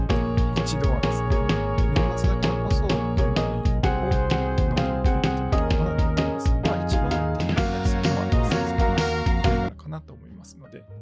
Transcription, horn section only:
0.10 3.62 G#4 medium
0.10 3.62 A#4 medium
0.10 3.62 C#5 medium
3.83 5.21 F#4 medium
3.83 5.21 G#4 medium
3.83 5.21 C5 medium
5.52 6.44 C#4 medium
5.52 6.44 D#4 medium
5.52 6.44 A#4 medium
6.65 7.38 D#4 medium
6.65 7.38 F4 medium
6.65 7.38 G#4 medium
7.85 8.30 F#4 medium
7.85 8.30 A#4 medium
7.85 8.30 C#5 medium
8.32 8.47 G#4 medium
8.32 8.47 C5 medium
8.32 8.47 D#5 medium
8.51 8.73 F#4 medium
8.51 8.73 A#4 medium
8.51 8.73 C#5 medium
8.80 8.95 A#3 medium
8.80 8.95 F#4 medium
8.80 8.95 A#4 medium
8.98 9.33 A#3 loud
8.98 9.33 F#4 loud
8.98 9.34 A#4 loud

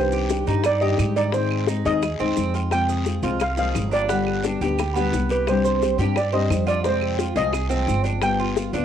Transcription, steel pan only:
0.00 0.67 C5 medium
0.66 0.83 D5 medium
0.81 1.17 D#5 medium
1.16 1.24 D5 medium
1.34 1.82 C5 medium
1.86 2.51 D#5 loud
2.72 3.20 G5 loud
3.42 3.58 F5 loud
3.59 3.94 F5 loud
3.93 4.58 D5 medium
5.31 5.47 B4 medium
5.49 6.19 C5 medium
6.17 6.34 D5 medium
6.34 6.66 D#5 medium
6.68 6.86 D5 medium
6.86 7.33 C5 medium
7.37 8.01 D#5 medium
8.23 8.71 G5 loud

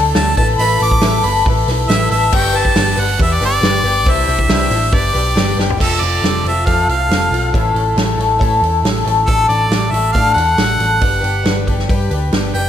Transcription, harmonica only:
0.15 0.36 A5 medium
0.37 0.47 A5 medium
0.58 0.79 B5 loud
0.82 1.27 D6 loud
1.25 1.47 B5 medium
1.88 2.09 E5 loud
2.11 2.36 E5 medium
2.35 2.58 G5 loud
2.56 3.02 A5 loud
3.00 3.21 F#5 loud
3.22 3.35 E5 medium
3.34 3.43 D5 medium
3.45 4.12 D5 loud
4.10 4.52 E5 loud
4.53 4.96 E5 medium
4.94 5.59 D5 medium
5.81 6.03 A4 medium
6.01 6.44 D5 medium
6.47 6.65 E5 medium
6.66 6.88 F5 medium
6.90 7.53 F5 medium
9.26 9.48 A4 medium
9.49 9.93 D5 medium
9.91 10.12 E5 medium
10.13 10.33 F5 medium
10.34 11.62 F#5 medium
12.54 12.69 G5 medium

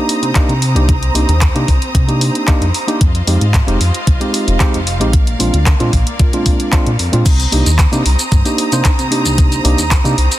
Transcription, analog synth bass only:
0.22 0.32 C3 medium
0.49 0.77 C3 medium
0.75 1.10 C2 loud
1.15 1.25 C2 medium
1.28 1.49 D#2 medium
1.55 1.65 C3 medium
1.68 1.79 C2 medium
1.95 2.30 C3 medium
2.61 2.71 F2 medium
3.01 3.22 F2 loud
3.27 3.38 F2 loud
3.41 3.61 G#2 loud
3.68 3.78 F1 loud
3.80 3.91 F2 medium
4.07 4.18 C2 medium
4.47 4.57 F1 medium
4.74 5.02 F1 medium
5.00 5.35 A#1 loud
5.40 5.50 A#1 loud
5.54 5.74 D2 loud
5.80 5.90 A#2 medium
5.93 6.04 A#1 medium
6.20 6.55 A#2 medium
6.87 6.96 A#2 medium
6.99 7.10 F2 medium
7.13 7.23 A#2 medium
7.26 7.46 C2 loud
7.53 7.63 C2 loud
7.66 7.86 D#2 loud
7.93 8.02 C3 loud
8.05 8.16 C2 medium
8.32 8.43 G2 medium
8.72 8.82 C3 medium
8.99 9.27 C3 medium
9.25 9.60 C2 loud
9.65 9.75 C2 loud
9.79 9.99 D#2 loud
10.05 10.15 C3 loud
10.18 10.28 C2 medium

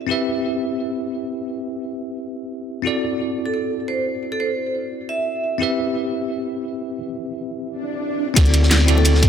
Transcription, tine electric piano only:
0.07 2.81 C4 medium
0.07 2.82 E4 medium
0.07 2.83 G4 medium
0.07 2.83 B4 medium
0.11 2.84 E5 medium
2.82 5.57 C4 medium
2.82 5.58 E4 medium
2.82 5.59 F#4 medium
2.82 5.59 A4 medium
2.87 5.60 D5 medium
5.58 6.97 C4 medium
5.58 6.98 E4 medium
5.58 6.99 G4 medium
5.58 6.99 B4 medium
5.63 7.00 E5 medium
8.34 8.85 C4 medium
8.34 8.86 E4 medium
8.34 8.86 F#4 medium
8.34 8.87 A4 medium
8.39 8.87 D5 medium
8.86 9.28 C4 medium
8.86 9.28 E4 medium
8.86 9.28 F#4 medium
8.86 9.28 A4 medium
8.91 9.28 D5 loud

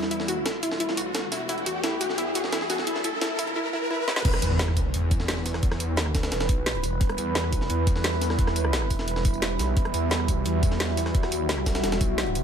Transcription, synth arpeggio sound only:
0.11 0.18 E4 medium
0.28 0.35 F#4 medium
0.63 0.70 E4 medium
0.80 0.87 E4 medium
0.97 1.04 F#4 medium
1.32 1.39 E4 medium
1.49 1.56 E4 medium
1.66 1.73 F#4 medium
1.84 1.91 E4 medium
2.01 2.08 F#4 medium
2.18 2.25 E4 medium
2.35 2.42 F#4 medium
2.52 2.59 E4 medium
2.70 2.77 F#4 medium
2.87 2.94 E4 medium
3.04 3.11 E4 medium
3.22 3.28 E4 medium
3.39 3.46 E4 medium
3.56 3.63 E4 medium
3.73 3.80 E4 medium
3.90 3.97 E4 medium
4.08 4.15 E4 medium

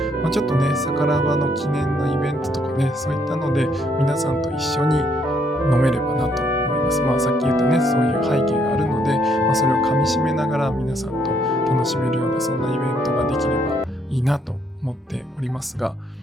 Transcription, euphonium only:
0.11 0.81 B2 medium
0.85 1.24 D3 medium
1.22 1.60 A2 medium
1.58 1.94 B2 medium
1.95 2.31 D3 medium
6.68 8.15 B3 medium
8.14 8.87 G#3 medium
8.87 9.60 A3 medium
9.62 10.01 C4 medium
10.00 10.37 B3 medium
10.36 10.72 A3 medium
10.73 11.10 G3 medium
11.10 12.59 E3 medium
12.58 13.84 D3 medium

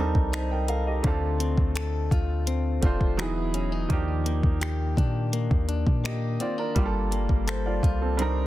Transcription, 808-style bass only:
0.00 0.14 D#2 loud
0.15 1.01 C2 loud
1.04 1.56 D2 loud
1.58 2.09 D2 medium
2.12 2.80 D2 medium
2.83 3.86 E1 loud
3.90 4.41 D#2 loud
4.44 4.95 D#2 loud
4.97 5.49 A#2 loud
5.51 5.85 D#2 loud
5.87 6.38 A#2 loud
6.76 7.27 G1 loud
7.29 7.81 G1 medium
7.83 8.46 C2 loud

